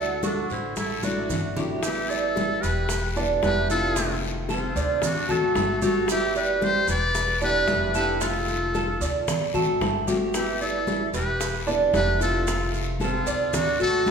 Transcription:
Already playing: D2 D3 F#3 A3 D4 E4 A4 F#5
0.23 D4 F#4 A4, high bongo, high conga, short guiro, maracas
0.49 A1 E4 C5, high bongo, high conga, short guiro, maracas
0.76 E4 A4, muted nylon-string guitar stroke, high bongo, high conga, long guiro, maracas
1.03 F#3 A3 D4 E4 F#4 D5, high bongo, high conga, maracas
1.29 G1 F#3 A3 D4 E4, high bongo, low bongo, low conga, short guiro, maracas
1.57 F#3 A3 D4 E4 G4, low conga, short guiro, maracas
1.83 G3 B3 E4 G4, high bongo, high conga, long guiro, maracas
2.08 E4 A4 D5, high bongo, high conga, maracas
2.36 high bongo, high conga, short guiro, maracas
2.61 E1 G4 B4, high conga, short guiro, maracas
2.89 muted nylon-string guitar stroke, high bongo, high conga, long guiro, maracas
3.16 D3 G3 B3 D4 E4, high bongo, high conga, maracas
3.42 F1 D3 G3 B3 E4 G4 B4, high bongo, low bongo, high conga, short guiro, maracas
3.69 D3 G3 B3 E4 F4 A4, high bongo, high conga, short guiro, maracas
3.96 C3 D#3 A3 C4 F4, high bongo, high conga, long guiro, maracas
4.23 high bongo, high conga, maracas
4.49 C4 F4 A4, high bongo, high conga, short guiro, maracas
4.75 D2 D5, high conga, short guiro, maracas
5.02 D4 F#4, muted nylon-string guitar stroke, high bongo, high conga, low conga, long guiro, maracas
5.28 A3 C4 F#4 A4, high bongo, high conga, low conga, maracas
5.55 G1 D3 A3 C4 F#4, high bongo, low bongo, high conga, short guiro, maracas
5.82 A3 C4 F#4 G4 A4, high conga, short guiro, maracas
6.08 G3 B3 E4 G4, high bongo, high conga, long guiro, maracas
6.35 G4 B4 D5, high bongo, high conga, maracas
6.61 G4 C5, high bongo, high conga, short guiro, maracas
6.88 E1 B4 D5, high conga, short guiro, maracas
7.15 muted nylon-string guitar stroke, high bongo, high conga, long guiro, maracas
7.41 D3 G3 B3 D4 E4 G4 B4, high bongo, high conga, maracas
7.67 F1 D3 G3 B3 E4, high bongo, low bongo, high conga, short guiro, maracas
7.95 D3 G3 B3 E4 G4 A4 B4, high bongo, high conga, short guiro, maracas
8.20 C3 D#3 A3 C4 F4 A4, high bongo, high conga, long guiro, maracas
8.48 high bongo, high conga, maracas
8.74 A4, high bongo, high conga, short guiro, maracas
9.01 D2 D5, high conga, short guiro, maracas
9.28 muted nylon-string guitar stroke, high bongo, high conga, low conga, long guiro, maracas
9.54 A1 A3 C4 F#4 A4, high bongo, high conga, low conga, maracas
9.81 G1 D3 A3 C4 F#4, high bongo, low bongo, high conga, short guiro, maracas
10.07 A3 C4 F#4 G4, high conga, short guiro, maracas
10.33 G3 B3 E4 G4, high bongo, high conga, long guiro, maracas
10.60 E4 A4 D5, high bongo, high conga, maracas
10.87 high bongo, high conga, short guiro, maracas
11.13 E1 G4 B4, high conga, short guiro, maracas
11.40 muted nylon-string guitar stroke, high bongo, high conga, long guiro, maracas
11.67 D3 G3 B3 D4 E4, high bongo, high conga, maracas
11.93 F1 D3 G3 B3 E4 G4 B4, high bongo, low bongo, high conga, short guiro, maracas
12.20 D3 G3 B3 E4 F4 A4, high bongo, high conga, short guiro, maracas
12.46 C3 D#3 A3 C4 F4, high bongo, high conga, long guiro, maracas
12.74 high bongo, high conga, maracas
13.00 C4 F4 A4, high bongo, high conga, short guiro, maracas
13.26 D2 D5, high conga, short guiro, maracas
13.53 D4 F#4, muted nylon-string guitar stroke, high bongo, high conga, low conga, long guiro, maracas
13.79 A1 A3 C4 F#4 A4, high bongo, high conga, maracas
14.06 G1 D3 A3, high conga, short guiro, maracas

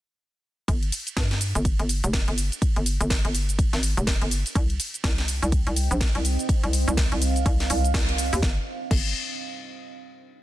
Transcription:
0.68 G1, kick, closed hi-hat, ride, shaker
0.83 closed hi-hat
0.92 open hi-hat, shaker
1.07 closed hi-hat, shaker
1.17 G2, kick, snare, closed hi-hat, ride, shaker
1.31 snare, closed hi-hat
1.41 open hi-hat, shaker
1.55 G1, closed hi-hat, shaker
1.65 kick, closed hi-hat, ride, shaker
1.79 G1, closed hi-hat
1.89 open hi-hat, shaker
2.04 F1, closed hi-hat, shaker
2.13 kick, snare, closed hi-hat, ride, shaker
2.28 G1, closed hi-hat
2.38 open hi-hat, shaker
2.52 closed hi-hat, shaker
2.62 kick, closed hi-hat, ride, shaker
2.76 G1, closed hi-hat
2.86 open hi-hat, shaker
3.01 G1, closed hi-hat, shaker
3.10 kick, snare, closed hi-hat, ride, shaker
3.25 G1, closed hi-hat
3.35 open hi-hat, shaker
3.49 closed hi-hat, shaker
3.59 kick, closed hi-hat, ride, shaker
3.73 G#1, snare, closed hi-hat
3.83 open hi-hat, shaker
3.97 F1, closed hi-hat, shaker
4.07 kick, snare, closed hi-hat, ride, shaker
4.22 G1, closed hi-hat
4.31 open hi-hat, shaker
4.46 open hi-hat, shaker
4.55 C2 C4 C5 D#5 G5, kick, closed hi-hat, ride, shaker
4.70 closed hi-hat
4.80 open hi-hat, shaker
4.94 closed hi-hat, shaker
5.04 C2, kick, snare, closed hi-hat, ride, shaker
5.18 snare, closed hi-hat
5.28 open hi-hat, shaker
5.43 C2, closed hi-hat, shaker
5.52 kick, closed hi-hat, ride, shaker
5.67 C2, closed hi-hat
5.76 open hi-hat, shaker
5.91 A#1, closed hi-hat, shaker
6.01 kick, snare, closed hi-hat, ride, shaker
6.15 C2, closed hi-hat
6.25 open hi-hat, shaker
6.39 closed hi-hat, shaker
6.49 F5, kick, closed hi-hat, ride, shaker
6.64 C2, closed hi-hat
6.73 open hi-hat, shaker
6.88 C2, closed hi-hat, shaker
6.97 kick, snare, closed hi-hat, ride, shaker
7.12 C2, closed hi-hat
7.22 open hi-hat, shaker
7.36 closed hi-hat, shaker
7.46 C2, kick, closed hi-hat, ride, shaker
7.60 snare, closed hi-hat
7.70 C2, open hi-hat, shaker
7.84 closed hi-hat, shaker
7.94 C2, kick, snare, closed hi-hat, ride, shaker
8.09 closed hi-hat
8.18 open hi-hat, shaker
8.33 D#2, open hi-hat, shaker
8.43 G1, kick, snare
8.91 G1, kick, crash

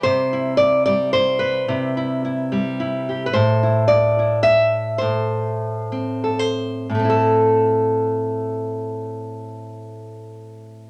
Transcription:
Already playing: G3 G4
0.03 C3 C5
0.33 E4
0.57 D5
0.86 G3 D5
1.13 C5
1.39 B4
1.68 C3 E4
1.97 E4
2.25 E4
2.52 G3
2.80 E4
3.09 G4
3.26 B4
3.33 A2 C5
3.63 E4
3.88 D5
4.19 E4
4.43 E5
4.98 A2 C5
5.92 C4
6.24 A4
6.39 C5
6.90 A2
6.95 A3
6.99 C4
7.05 E4
7.10 A4

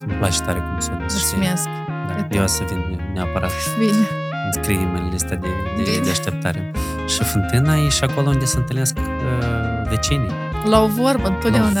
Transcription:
0.10 D#2 G#3 C4 D#4 F4
0.33 D#4
0.55 D#2
0.78 A#3
0.99 D#2 C4 A#4
1.23 F4
1.43 D#3 D#4 G#4
1.66 F4
1.88 D#3 C#4 F4
2.11 D#4
2.31 D#2 A#3 C#4 F4 A#4
2.55 A#4
2.76 D#2 A#4
2.99 C#4
3.21 D#2 F4 C#5
3.43 F4 C#5
3.66 D#3 D#4
3.88 D#4
4.10 D#3
4.32 C#4 F5
4.53 D#2 G#3 C#4 F4 G#4
4.77 F4
4.99 D#2
5.21 C4
5.43 D#2 C#4 C5
5.65 F4 C#5
5.88 D#3 D#4
6.10 F4
6.32 D#3 C#4
6.54 D#4
6.75 D#2 G#3 C4 F4 C5, kick, closed hi-hat
6.79 D#4
6.98 G#4, closed hi-hat
7.19 D#2 G#4 F5, snare, closed hi-hat
7.42 C4, closed hi-hat
7.63 D#2 F4 D#5, snare, closed hi-hat
7.87 F4, kick, closed hi-hat
8.07 D#3 D#4 C5, snare, closed hi-hat
8.31 D#4 C5, kick, closed hi-hat
8.53 D#3, kick, closed hi-hat
8.75 C4, closed hi-hat
8.96 D#2 G#3 C4 D#4 C5, kick, closed hi-hat
9.19 D#4, closed hi-hat
9.41 D#2 F5, snare, closed hi-hat
9.63 A#3, closed hi-hat
9.85 D#2 C4 D#5, kick, closed hi-hat
10.08 F4, kick, closed hi-hat
10.29 D#3 D#4 C5, snare, closed hi-hat
10.52 F4 G#4, kick, closed hi-hat
10.74 D#3 C#4, kick, closed hi-hat
10.96 D#4, snare, closed hi-hat
11.17 D#2 A#3 C#4 F4 A#4, kick, closed hi-hat
11.40 G#4, closed hi-hat
11.62 D#2 A#4, snare, closed hi-hat

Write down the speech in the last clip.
Îmi place tare cum sună, Mulțumesc. Da, Iată. eu o să vin neapărat. Bine. Înscriem în lista de, de, de așteptare. Și fântâna e și acolo unde se întâlnesc uh, vecinii. La o vorbă, întotdeauna.